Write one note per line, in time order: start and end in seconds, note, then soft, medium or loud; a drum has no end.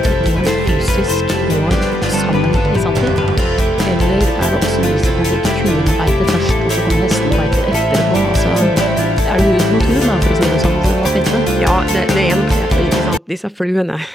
0.00 0.24 F3 medium
0.00 0.25 A3 medium
0.00 0.47 C5 loud
0.04 0.22 F1 medium
0.04 0.24 C4 medium
0.04 0.22 E4 medium
0.04 0.35 F4 medium
0.04 0.34 A4 medium
0.04 kick loud
0.04 closed hi-hat medium
0.24 0.44 A3 soft
0.24 0.44 C4 soft
0.24 0.44 E4 medium
0.24 kick medium
0.24 closed hi-hat medium
0.36 0.44 F1 loud
0.36 0.47 G4 soft
0.36 0.46 B4 medium
0.44 0.63 F1 medium
0.44 0.65 F3 medium
0.44 0.66 A3 medium
0.44 0.66 C4 medium
0.44 0.64 E4 medium
0.44 0.67 A4 loud
0.44 snare loud
0.44 closed hi-hat medium
0.48 0.67 A4 medium
0.48 0.68 C5 medium
0.65 0.84 F1 medium
0.65 0.87 A3 soft
0.65 0.88 C4 soft
0.65 0.87 E4 medium
0.65 0.87 F4 medium
0.65 0.86 G4 medium
0.65 0.88 A4 medium
0.65 kick medium
0.65 closed hi-hat medium
0.86 1.05 F1 medium
0.86 1.08 F3 medium
0.86 1.09 A3 medium
0.86 1.08 C4 medium
0.86 1.07 E4 medium
0.86 1.09 F4 medium
0.86 1.32 A4 loud
0.86 1.08 B4 medium
0.86 kick medium
0.86 closed hi-hat medium
1.08 1.26 F1 medium
1.08 1.30 A3 soft
1.08 1.30 C4 soft
1.08 1.29 E4 medium
1.08 1.29 A4 soft
1.08 1.29 C5 medium
1.08 closed hi-hat medium
1.29 1.47 F1 loud
1.29 1.50 F3 medium
1.29 1.51 A3 medium
1.29 1.51 C4 medium
1.29 1.50 E4 medium
1.29 1.50 F4 medium
1.29 1.70 G4 medium
1.29 1.50 A4 medium
1.29 snare loud
1.29 closed hi-hat medium
1.50 1.84 G1 medium
1.50 1.71 F3 soft
1.50 1.72 B3 soft
1.50 1.71 D4 soft
1.50 1.71 D4 medium
1.50 1.70 G4 medium
1.50 closed hi-hat medium
1.71 1.92 G2 medium
1.71 1.92 D3 medium
1.71 1.92 F3 medium
1.71 1.92 B3 medium
1.71 2.01 D4 medium
1.71 1.90 D4 medium
1.71 2.00 G4 medium
1.71 2.09 B4 loud
1.71 kick loud
1.71 snare soft
1.81 snare soft
1.92 2.13 F3 soft
1.92 2.13 B3 soft
1.92 2.12 D4 medium
2.02 2.11 G1 medium
2.02 2.13 D4 soft
2.02 2.13 F4 medium
2.02 snare soft
2.12 2.30 G1 medium
2.12 2.33 G2 medium
2.12 2.33 D3 medium
2.12 2.34 F3 medium
2.12 2.33 B3 medium
2.12 2.32 D4 medium
2.12 2.34 F4 medium
2.12 2.34 A4 medium
2.12 2.72 B4 medium
2.12 high tom medium
2.33 2.50 G1 medium
2.33 2.53 F3 soft
2.33 2.54 B3 soft
2.33 2.54 D4 soft
2.33 2.55 G4 medium
2.33 2.54 B4 medium
2.33 high tom medium
2.44 mid tom medium
2.53 2.71 G1 medium
2.53 2.74 D3 medium
2.53 2.75 F3 medium
2.53 2.75 B3 medium
2.53 2.73 D4 medium
2.53 2.75 F4 soft
2.53 2.75 A4 medium
2.53 kick medium
2.65 mid tom medium
2.74 2.92 G1 medium
2.74 2.95 F3 soft
2.74 2.95 B3 medium
2.74 2.95 D4 medium
2.74 3.15 E4 medium
2.74 3.34 G4 medium
2.74 3.15 G4 medium
2.74 mid tom medium
2.95 3.13 G1 medium
2.95 3.16 G2 medium
2.95 3.16 D3 medium
2.95 3.17 F3 medium
2.95 3.16 B3 medium
2.95 3.15 D4 medium
2.95 mid tom medium
3.07 floor tom medium
3.16 3.33 G1 medium
3.16 3.36 F3 soft
3.16 3.38 B3 medium
3.16 3.37 D4 medium
3.16 3.38 G4 medium
3.16 3.38 B4 medium
3.16 floor tom medium
3.28 floor tom medium
3.37 3.71 F1 loud
3.37 3.58 F3 medium
3.37 3.59 A3 medium
3.37 3.58 C4 medium
3.37 3.59 C4 medium
3.37 3.57 E4 medium
3.37 3.59 F4 medium
3.37 3.56 A4 medium
3.37 kick loud
3.37 crash medium
3.58 3.77 A3 soft
3.58 3.78 C4 soft
3.58 3.79 E4 medium
3.58 3.98 E4 medium
3.58 3.98 G4 medium
3.58 3.80 A4 medium
3.58 kick medium
3.58 closed hi-hat medium
3.78 3.95 F1 medium
3.78 3.99 F3 medium
3.78 4.00 A3 medium
3.78 3.99 C4 medium
3.78 3.98 E4 medium
3.78 4.20 C5 medium
3.78 snare loud
3.78 closed hi-hat medium
3.99 4.26 F1 medium
3.99 4.21 A3 soft
3.99 4.21 C4 soft
3.99 4.20 E4 soft
3.99 4.40 F4 medium
3.99 4.40 A4 medium
3.99 kick medium
3.99 closed hi-hat medium
4.20 4.42 F3 medium
4.20 4.42 A3 medium
4.20 4.42 C4 medium
4.20 4.40 E4 medium
4.20 4.42 D5 loud
4.20 kick medium
4.20 closed hi-hat medium
4.40 4.58 F1 medium
4.40 4.62 A3 soft
4.40 4.63 C4 soft
4.40 4.62 E4 medium
4.40 4.81 E4 medium
4.40 4.81 G4 medium
4.40 4.61 C5 medium
4.40 closed hi-hat medium
4.61 4.82 F1 medium
4.61 4.83 F3 medium
4.61 4.84 A3 medium
4.61 4.83 C4 medium
4.61 5.01 A4 medium
4.61 snare loud
4.61 closed hi-hat medium
4.65 4.82 E4 medium
4.82 4.99 G1 medium
4.82 5.04 A3 soft
4.82 5.04 C4 soft
4.82 5.04 D4 medium
4.82 5.04 E4 soft
4.82 5.03 F4 medium
4.82 closed hi-hat medium
5.03 5.38 F1 medium
5.03 5.25 F3 medium
5.03 5.25 A3 medium
5.03 5.25 C4 medium
5.03 5.26 C4 medium
5.03 5.24 E4 medium
5.03 5.25 F4 medium
5.03 5.83 A4 loud
5.03 kick loud
5.03 closed hi-hat medium
5.24 5.45 A3 soft
5.24 5.46 C4 soft
5.24 5.46 E4 medium
5.24 5.46 F4 medium
5.24 5.45 A4 medium
5.24 closed hi-hat medium
5.44 5.62 F1 medium
5.44 5.66 F3 medium
5.44 5.67 A3 medium
5.44 5.66 C4 medium
5.44 5.67 E4 medium
5.44 5.64 E4 medium
5.44 5.67 G4 medium
5.44 snare loud
5.44 closed hi-hat medium
5.65 5.91 F1 medium
5.65 5.86 A3 soft
5.65 5.87 C4 medium
5.65 5.88 D4 medium
5.65 5.87 E4 medium
5.65 5.88 F4 medium
5.65 closed hi-hat medium
5.86 6.07 F3 medium
5.86 6.08 A3 medium
5.86 6.07 C4 medium
5.86 6.05 E4 medium
5.86 6.08 F4 medium
5.86 6.08 A4 medium
5.86 kick medium
5.86 closed hi-hat medium
6.06 6.25 F1 medium
6.06 6.26 A3 soft
6.06 6.27 C4 soft
6.06 6.28 E4 medium
6.06 6.47 E4 medium
6.06 6.71 G4 loud
6.06 6.47 G4 medium
6.06 kick medium
6.06 closed hi-hat medium
6.27 6.45 F1 loud
6.27 6.49 F3 medium
6.27 6.49 A3 medium
6.27 6.48 C4 medium
6.27 6.46 E4 medium
6.27 snare loud
6.27 closed hi-hat medium
6.47 7.00 A1 medium
6.47 6.69 A3 soft
6.47 6.69 C4 soft
6.47 6.69 E4 soft
6.47 6.70 E4 medium
6.47 6.70 A4 medium
6.47 kick loud
6.47 closed hi-hat medium
6.69 6.90 A2 medium
6.69 6.91 E3 medium
6.69 6.91 A3 medium
6.69 6.90 C4 medium
6.69 6.89 E4 medium
6.69 6.91 E4 medium
6.69 6.91 G4 medium
6.69 6.89 A4 medium
6.69 closed hi-hat medium
6.90 7.11 A3 soft
6.90 7.11 C4 medium
6.90 7.11 E4 medium
6.90 7.31 F4 medium
6.90 7.13 A4 loud
6.90 7.30 A4 medium
6.90 kick medium
6.90 closed hi-hat medium
7.10 7.28 A1 medium
7.10 7.32 A2 medium
7.10 7.32 E3 medium
7.10 7.32 A3 medium
7.10 7.33 C4 medium
7.10 7.31 E4 medium
7.10 7.32 C5 loud
7.10 snare loud
7.10 closed hi-hat medium
7.31 7.58 A1 medium
7.31 7.53 C4 soft
7.31 7.53 E4 medium
7.31 7.72 B4 medium
7.31 7.50 D5 loud
7.31 kick medium
7.31 closed hi-hat medium
7.35 7.52 A3 soft
7.35 7.72 G4 medium
7.51 7.73 E3 medium
7.51 7.74 A3 medium
7.51 7.73 C4 medium
7.51 7.72 E4 medium
7.51 7.71 C5 loud
7.51 kick medium
7.51 closed hi-hat medium
7.72 7.90 A1 medium
7.72 7.95 C4 soft
7.72 7.94 E4 medium
7.72 8.13 F4 medium
7.72 8.13 A4 medium
7.72 8.16 E5 loud
7.72 closed hi-hat medium
7.76 7.94 A3 soft
7.93 8.11 A1 loud
7.93 8.15 A2 medium
7.93 8.15 E3 medium
7.93 8.16 A3 medium
7.93 8.14 C4 medium
7.93 8.13 E4 medium
7.93 snare loud
7.93 closed hi-hat medium
8.14 8.31 G1 medium
8.14 8.34 A3 soft
8.14 8.34 C4 soft
8.14 8.34 E4 medium
8.14 8.36 E4 medium
8.14 8.36 G4 medium
8.14 8.63 D5 loud
8.14 closed hi-hat medium
8.34 8.70 A1 medium
8.34 8.56 A2 medium
8.34 8.56 E3 medium
8.34 8.56 A3 medium
8.34 8.56 C4 medium
8.34 8.53 E4 medium
8.34 8.57 G4 medium
8.34 kick loud
8.34 closed hi-hat medium
8.38 8.57 E4 medium
8.55 8.75 A3 soft
8.55 8.77 C4 soft
8.55 8.76 E4 medium
8.55 8.78 F4 soft
8.55 8.78 A4 soft
8.55 closed hi-hat medium
8.61 8.75 C5 medium
8.76 8.94 A1 medium
8.76 8.97 A2 medium
8.76 8.98 E3 medium
8.76 8.97 A3 medium
8.76 8.96 C4 medium
8.76 8.95 E4 medium
8.76 8.99 E4 medium
8.76 8.98 G4 medium
8.76 8.82 C5 loud
8.76 snare loud
8.76 closed hi-hat medium
8.81 8.89 D5 medium
8.87 8.96 C5 medium
8.96 9.23 A1 medium
8.96 9.17 A3 soft
8.96 9.17 C4 soft
8.96 9.20 D4 medium
8.96 9.18 E4 soft
8.96 9.19 F4 medium
8.96 9.39 E5 loud
8.96 closed hi-hat medium
9.16 9.38 E3 soft
9.16 9.39 A3 medium
9.16 9.38 C4 medium
9.16 9.37 E4 medium
9.16 9.39 E4 medium
9.16 9.40 A4 medium
9.16 kick medium
9.16 closed hi-hat medium
9.37 9.56 A1 medium
9.37 9.59 A3 soft
9.37 9.60 C4 soft
9.37 9.60 E4 medium
9.37 9.79 E4 medium
9.37 9.99 G4 loud
9.37 9.79 G4 medium
9.37 kick medium
9.37 closed hi-hat medium
9.59 9.77 A1 loud
9.59 9.80 A2 medium
9.59 9.81 E3 medium
9.59 9.80 A3 medium
9.59 9.80 C4 medium
9.59 9.79 E4 medium
9.59 snare loud
9.59 closed hi-hat medium
9.80 10.32 D2 medium
9.80 10.01 A3 soft
9.80 10.02 C4 soft
9.80 10.01 F4 medium
9.80 10.00 F4 medium
9.80 10.01 A4 medium
9.80 kick medium
9.80 open hi-hat medium
10.00 10.23 D3 medium
10.00 10.23 A3 medium
10.00 10.22 C4 medium
10.00 10.23 D4 medium
10.00 10.22 F4 medium
10.00 10.20 A4 medium
10.00 closed hi-hat medium
10.04 10.20 F4 medium
10.20 10.41 C4 soft
10.20 10.62 E4 medium
10.20 10.42 F4 medium
10.20 10.62 G4 medium
10.20 10.43 A4 medium
10.20 kick medium
10.20 closed hi-hat medium
10.25 10.41 A3 soft
10.41 10.60 D2 loud
10.41 10.63 D3 medium
10.41 10.63 A3 medium
10.41 10.64 C4 medium
10.41 10.62 F4 medium
10.41 10.86 C5 loud
10.41 snare loud
10.41 closed hi-hat medium
10.63 10.89 D2 medium
10.63 10.82 A3 soft
10.63 10.83 C4 soft
10.63 10.84 F4 soft
10.63 11.03 F4 medium
10.63 11.03 A4 medium
10.63 kick medium
10.63 closed hi-hat medium
10.83 11.05 D3 medium
10.83 11.05 A3 medium
10.83 11.04 C4 medium
10.83 11.02 F4 medium
10.83 11.05 D5 loud
10.83 kick medium
10.83 closed hi-hat loud
11.03 11.23 D2 loud
11.03 11.23 A3 soft
11.03 11.25 C4 soft
11.03 11.45 E4 medium
11.03 11.25 F4 soft
11.03 11.44 G4 medium
11.03 11.25 C5 loud
11.03 closed hi-hat medium
11.24 11.43 D2 medium
11.24 11.46 D3 medium
11.24 11.46 A3 medium
11.24 11.47 C4 medium
11.24 11.45 F4 medium
11.24 11.65 A4 medium
11.24 snare loud
11.24 closed hi-hat medium
11.46 11.64 C2 medium
11.46 11.66 A3 soft
11.46 11.67 C4 soft
11.46 11.67 D4 medium
11.46 11.67 F4 medium
11.46 11.65 F4 medium
11.46 closed hi-hat medium
11.67 12.02 D2 loud
11.67 11.88 D3 medium
11.67 11.88 A3 medium
11.67 11.88 C4 medium
11.67 11.88 D4 medium
11.67 11.88 F4 medium
11.67 11.86 F4 medium
11.67 12.47 A4 loud
11.67 kick loud
11.67 closed hi-hat medium
11.87 12.08 A3 soft
11.87 12.09 C4 medium
11.87 12.08 F4 medium
11.87 12.09 F4 soft
11.87 12.09 A4 medium
11.87 closed hi-hat medium
12.09 12.26 D2 medium
12.09 12.30 D3 medium
12.09 12.30 A3 medium
12.09 12.30 C4 medium
12.09 12.31 D4 medium
12.09 12.29 F4 medium
12.09 12.30 G4 medium
12.09 snare loud
12.09 closed hi-hat medium
12.30 12.55 D2 medium
12.30 12.49 A3 soft
12.30 12.50 C4 soft
12.30 12.52 D4 medium
12.30 12.51 F4 medium
12.30 12.50 F4 medium
12.30 closed hi-hat medium
12.49 12.71 D3 medium
12.49 12.71 A3 medium
12.49 12.70 C4 medium
12.49 12.71 F4 medium
12.49 12.69 F4 medium
12.49 12.71 A4 medium
12.49 kick medium
12.49 closed hi-hat loud
12.70 12.88 D2 medium
12.70 12.90 A3 soft
12.70 12.90 C4 soft
12.70 13.11 E4 medium
12.70 12.91 F4 medium
12.70 13.10 G4 medium
12.70 13.17 C5 loud
12.70 kick medium
12.70 closed hi-hat medium
12.91 13.09 D2 loud
12.91 13.12 D3 medium
12.91 13.12 A3 medium
12.91 13.12 C4 medium
12.91 13.10 F4 medium
12.91 snare loud
12.91 closed hi-hat medium
13.11 13.17 F1 medium
13.11 13.17 A3 soft
13.11 13.17 C4 soft
13.11 13.17 F4 medium
13.11 13.17 A4 medium
13.11 closed hi-hat medium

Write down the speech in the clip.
rent fysisk går sammen i sanntid? Eller er det også en risiko hvis kuene beiter først, og så kommer hestene og beiter etterpå? Altså, mm. Er det hud mot hud, da, for å si det sånn, det må smitte? Ja, det, det er nok det. For disse fluene,